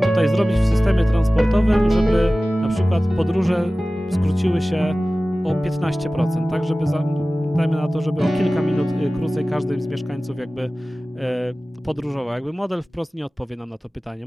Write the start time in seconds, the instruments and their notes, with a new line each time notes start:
Already playing: steel-string acoustic guitar C#4
0.02 steel-string acoustic guitar A2, felt piano C#5
0.37 steel-string acoustic guitar E4
0.54 sub bass A1
0.71 steel-string acoustic guitar A3
1.38 steel-string acoustic guitar A2, felt piano B4
1.72 sub bass E1, steel-string acoustic guitar D4, felt piano G#4
1.90 steel-string acoustic guitar E4
2.06 steel-string acoustic guitar A3, felt piano A4
2.76 steel-string acoustic guitar F#2
3.10 steel-string acoustic guitar F#4
3.45 steel-string acoustic guitar F#3
3.78 steel-string acoustic guitar G#4
4.12 steel-string acoustic guitar F#2
4.47 steel-string acoustic guitar F#4
4.81 steel-string acoustic guitar F#3
5.49 steel-string acoustic guitar D3
5.83 steel-string acoustic guitar E4
6.17 steel-string acoustic guitar E3
6.51 steel-string acoustic guitar A4
6.86 steel-string acoustic guitar D3
7.20 steel-string acoustic guitar E4
7.54 steel-string acoustic guitar E3
8.19 steel-string acoustic guitar B2 F#3
8.23 steel-string acoustic guitar C#4 D4 F#4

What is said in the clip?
tutaj zrobić w systemie transportowym, żeby na przykład podróże skróciły się o 15%, tak, żeby, za, dajmy na to, żeby o kilka minut y, krócej każdy z mieszkańców jakby e, podróżował. Jakby model wprost nie odpowie nam na to pytanie.